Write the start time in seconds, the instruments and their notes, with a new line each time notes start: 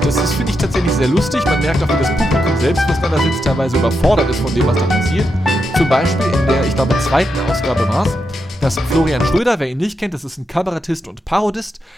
0.00 fingered electric bass B1, steel pan D4 F#4 B4, kick, closed hi-hat, low conga
0.15 steel pan D4 F#4 B4, cross-stick
0.30 closed hi-hat, high conga, low conga
0.46 fingered electric bass A1, closed hi-hat
0.60 kick, closed hi-hat
0.74 fingered electric bass B1, cross-stick
0.86 steel pan D4 F#4 B4, closed hi-hat, low conga
1.03 closed hi-hat
1.17 steel pan B4, kick, closed hi-hat, high conga
1.34 steel pan D5
1.45 fingered electric bass B1, steel pan D4 F#4 B4 F#5, closed hi-hat, high conga
1.61 closed hi-hat
1.74 fingered electric bass D2, kick, closed hi-hat
1.89 steel pan D4 F#4 B4 E5, cross-stick
2.03 steel pan F#5, closed hi-hat, low conga
2.18 steel pan A5, closed hi-hat, high conga
2.30 fingered electric bass E2, steel pan E4 G4 B4 E5, kick, closed hi-hat, low conga
2.45 steel pan E4 G4 B4, cross-stick
2.60 closed hi-hat, low conga
2.75 fingered electric bass C#2, steel pan G5, closed hi-hat
2.88 kick, closed hi-hat
3.03 fingered electric bass E2, cross-stick
3.16 steel pan E4 G4 B4 B5, closed hi-hat, low conga
3.32 closed hi-hat
3.46 kick, closed hi-hat, high conga
3.74 fingered electric bass E2, steel pan E4 G4 B4, closed hi-hat, high conga
3.91 closed hi-hat
4.04 fingered electric bass B1, kick, closed hi-hat
4.17 steel pan E4 G4 B4, cross-stick
4.32 closed hi-hat, low conga
4.47 closed hi-hat, high conga
4.60 fingered electric bass F#2, steel pan C#4 F#4 A4, kick, closed hi-hat, low conga
4.74 steel pan C#4 F#4 A4, cross-stick
4.90 steel pan F#5, closed hi-hat, high conga, low conga
5.05 fingered electric bass E2, closed hi-hat
5.19 kick, closed hi-hat
5.34 fingered electric bass F#2
5.46 steel pan C#4 F#4 B4 A5, closed hi-hat, low conga
5.63 closed hi-hat
5.74 steel pan F#5, kick, closed hi-hat, high conga
5.90 steel pan E5, cross-stick
6.04 fingered electric bass F#2, steel pan C#4 F#4 B4, closed hi-hat, high conga
6.19 steel pan D5, closed hi-hat, high conga
6.33 fingered electric bass C#2, steel pan C#5, kick, closed hi-hat, high conga
6.48 steel pan C#4 F#4 A4 E5, cross-stick, high conga
6.61 closed hi-hat, low conga
6.77 closed hi-hat, low conga
6.90 fingered electric bass B1, steel pan D4 F#4 B4 D5, kick, crash
7.06 cross-stick
7.19 closed hi-hat
7.35 steel pan D4 F#4 B4, closed hi-hat
7.48 steel pan E5, kick, closed hi-hat
7.63 cross-stick
7.76 fingered electric bass F#2, steel pan D5, closed hi-hat
7.92 closed hi-hat
8.05 steel pan B4, kick, closed hi-hat
8.33 closed hi-hat
8.49 closed hi-hat
8.62 kick, closed hi-hat
8.77 fingered electric bass B1, cross-stick
8.90 steel pan D4 F#4 B4, closed hi-hat
9.07 closed hi-hat
9.19 fingered electric bass B1, steel pan D4 F#4 B4 D5, kick, closed hi-hat
9.28 steel pan D5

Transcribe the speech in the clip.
Das, das finde ich tatsächlich sehr lustig. Man merkt auch, wie das Publikum selbst, was dann da sitzt, teilweise überfordert ist von dem, was da passiert. Zum Beispiel in der, ich glaube, zweiten Ausgabe war es, dass Florian Schröder, wer ihn nicht kennt, das ist ein Kabarettist und Parodist,